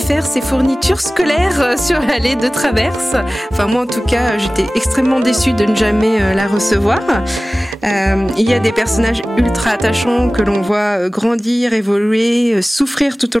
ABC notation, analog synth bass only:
X:1
M:7/8
L:1/8
Q:1/4=157
K:F
V:1 name="Analog synth bass" clef=bass
F,,2 C,,2 F,, z2 | D,,2 A,,,2 D,, z2 | F,,2 C,,2 F,, z2 | D,,2 A,,,2 D,, z2 |
F,,2 C,,2 F,, z2 | F,,2 C,,2 F,, z2 | C,,2 G,,2 C,,3 | B,,,2 F,,2 B,,,3 |]